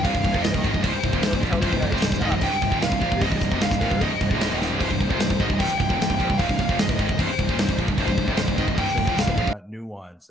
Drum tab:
CC |x-x-x-x-x-x-x-x-|x-x-x-x-x-x-x-x-|x-x-x-x-x-x-x---|x-x-x-x-x-x-x-x-|
SD |----o-------o---|----o-------o---|----o-------o-o-|----o-------o---|
BD |oooo-oooo-oo-ooo|oooo-oooo-oo-ooo|oooo-oooo-oo----|oooo-oooo-oo-ooo|

CC |x-x-x-x-x-x-x-x-|x-x-x-x-x-x-x-x-|
SD |----o-------o---|----o-------o---|
BD |oooo-oooo-oo-ooo|oooo-oooo-oo-ooo|